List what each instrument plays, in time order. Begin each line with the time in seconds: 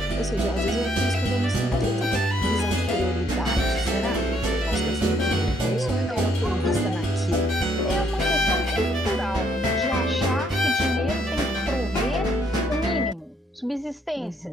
0.00 fiddle D5
0.09 sub bass G1, steel-string acoustic guitar G3 B3 E4 G4, kick, ride
0.37 sub bass B1, steel-string acoustic guitar G3 B3 E4 G4, kick, hi-hat pedal, ride
0.56 honky-tonk piano E3 G3 B3 D4 E4, fiddle E5, ride
0.66 sub bass D2, steel-string acoustic guitar G3 B3 E4 G4, fiddle F#5, kick, ride
0.85 fiddle G5
0.96 sub bass F#2, steel-string acoustic guitar G3 B3 E4 G4, kick, hi-hat pedal, ride
1.14 fiddle E5
1.25 sub bass G2, steel-string acoustic guitar G3 B3 E4 G4, kick, ride
1.44 fiddle D5
1.54 sub bass B2, steel-string acoustic guitar G3 B3 E4 G4, kick, hi-hat pedal, ride
1.72 honky-tonk piano E3 G3 B3 D4 E4, kick, ride
1.83 sub bass A2, steel-string acoustic guitar G3 B3 E4 G4, kick, ride
2.01 fiddle G5
2.12 sub bass G2, steel-string acoustic guitar G3 B3 E4 G4, fiddle A5, kick, hi-hat pedal, ride
2.31 fiddle B5
2.41 sub bass E2, steel-string acoustic guitar E3 B3 D4 G#4, kick, ride
2.59 fiddle G#5
2.70 sub bass F2, steel-string acoustic guitar E3 B3 D4 G#4, kick, hi-hat pedal, ride
2.87 sub bass F2, honky-tonk piano F3 G#3 B3 D4 E4, fiddle F5, ride
2.99 sub bass E2, steel-string acoustic guitar E3 B3 D4 G#4, kick
3.28 sub bass B1, steel-string acoustic guitar E3 B3 D4 G#4, snare, hi-hat pedal
3.45 fiddle F#5, snare
3.57 sub bass A1, steel-string acoustic guitar E3 G3 C4 E4 A4, fiddle G5, kick, crash
3.76 fiddle F#5
3.85 sub bass C2, steel-string acoustic guitar E3 G3 C4 E4 A4, fiddle E5, kick, hi-hat pedal, ride
4.02 honky-tonk piano G3 A3 C4 E4 G4, fiddle D5, ride
4.14 sub bass B1, steel-string acoustic guitar E3 G3 C4 E4 A4, fiddle C5, kick, ride
4.33 fiddle C#5
4.42 sub bass A1, steel-string acoustic guitar E3 G3 C4 E4 A4, fiddle D5, kick, hi-hat pedal, ride
4.61 fiddle E5
4.72 sub bass D2, steel-string acoustic guitar D3 F#3 A3 D4 F#4 B4, fiddle F#5, kick, ride
5.00 sub bass E2, steel-string acoustic guitar D3 F#3 A3 D4 F#4 B4, kick, hi-hat pedal, ride
5.18 honky-tonk piano F#3 A3 B3 D4 F#4, fiddle G5, ride
5.30 sub bass F#2, steel-string acoustic guitar D3 F#3 A3 D4 F#4 B4, fiddle F#5, kick, ride
5.48 sub bass F#2, kick
5.59 sub bass B2, steel-string acoustic guitar D3 F#3 A3 D4 F#4 B4, kick, hi-hat pedal, ride
5.77 ride
5.87 sub bass G2, steel-string acoustic guitar G3 B3 E4 G4, kick, ride
6.06 sub bass G2
6.17 sub bass F#2, honky-tonk piano E3 G3 B3 D4 E4, steel-string acoustic guitar G3 B3 E4 G4, kick, hi-hat pedal, ride
6.34 ride
6.45 sub bass E2, steel-string acoustic guitar E3 B3 D4 G#4, kick
6.63 honky-tonk piano F3 G#3 B3 D4 F4
6.74 sub bass G#2, steel-string acoustic guitar E3 B3 D4 G#4, kick, hi-hat pedal, ride
6.92 ride
7.02 sub bass G2, steel-string acoustic guitar G3 B3 E4 G4, kick, ride
7.31 sub bass E2, honky-tonk piano E3 G3 B3 D4 E4, steel-string acoustic guitar G3 B3 E4 G4, kick, hi-hat pedal, ride
7.49 fiddle G5, ride
7.61 sub bass D2, steel-string acoustic guitar D3 F#3 A3 D4 F#4 B4, fiddle F#5, kick, ride
7.78 honky-tonk piano F#3 A3 B3 D4 F#4
7.89 sub bass A1, steel-string acoustic guitar D3 F#3 A3 D4 F#4 B4, kick, hi-hat pedal, ride
8.08 ride
8.18 sub bass G1, honky-tonk piano E3 G3 B3 D4 E4, steel-string acoustic guitar G3 B3 E4 G4, fiddle G5, brush sweep, kick, snare
8.46 sub bass B1, steel-string acoustic guitar G3 B3 E4 G4, kick, snare, hi-hat pedal
8.65 fiddle G5
8.76 sub bass E2, steel-string acoustic guitar G3 B3 E4 G4, fiddle E5, brush sweep, kick, snare
8.94 fiddle D5
9.04 sub bass D2, steel-string acoustic guitar G3 B3 E4 G4, fiddle B4, kick, snare, hi-hat pedal
9.24 fiddle C5
9.34 sub bass C2, steel-string acoustic guitar C3 E3 G3 C4 E4 A4, brush sweep, kick, snare
9.63 sub bass D2, steel-string acoustic guitar C3 E3 G3 C4 E4 A4, pedal steel guitar E5, kick, snare, hi-hat pedal
9.81 sub bass D2, snare
9.92 sub bass E2, steel-string acoustic guitar C3 E3 G3 C4 E4 A4, pedal steel guitar D5, brush sweep, kick, snare
10.11 pedal steel guitar C5
10.21 sub bass F#2, steel-string acoustic guitar C3 E3 G3 C4 E4 A4, honky-tonk piano E3 G3 A3 C4 E4, pedal steel guitar G4, kick, snare, hi-hat pedal
10.39 sub bass F#2, snare
10.50 sub bass G2, steel-string acoustic guitar G3 B3 E4 G4, fiddle G5, brush sweep, kick, snare
10.68 sub bass G2
10.78 sub bass E2, steel-string acoustic guitar G3 B3 E4 G4, kick, snare, hi-hat pedal
10.96 honky-tonk piano E3 G3 B3 D4 E4
11.08 sub bass D2, steel-string acoustic guitar G3 B3 E4 G4, fiddle E5, brush sweep, kick, snare
11.27 fiddle D5
11.37 sub bass C2, steel-string acoustic guitar G3 B3 E4 G4, kick, snare, hi-hat pedal
11.55 fiddle G5, snare
11.66 sub bass B1, steel-string acoustic guitar G3 B3 E4 G4, fiddle E5, brush sweep, kick, snare
11.95 sub bass G1, steel-string acoustic guitar G3 B3 E4 G4, pedal steel guitar G4, kick, snare, hi-hat pedal
12.12 honky-tonk piano E3 G3 B3 D4 E4, pedal steel guitar A4, snare
12.24 sub bass A1, steel-string acoustic guitar G3 B3 E4 G4, brush sweep, kick, snare
12.42 pedal steel guitar B4
12.53 sub bass B1, honky-tonk piano E3 G3 B3 D4 F#4, steel-string acoustic guitar G3 B3 E4 G4, kick, snare, hi-hat pedal
12.71 pedal steel guitar D5, snare
12.82 sub bass C2, steel-string acoustic guitar C3 E3 G3 C4 E4 A4, pedal steel guitar E5, brush sweep, kick, snare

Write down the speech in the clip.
Ou seja, às vezes eu penso que os homens não têm tanta visão de prioridade. Será que eu posso gastar meu dinheiro com isso então, ou é então, melhor que eu invista naquilo? É uma questão cultural de achar que o dinheiro tem que prover o mínimo, subsistência,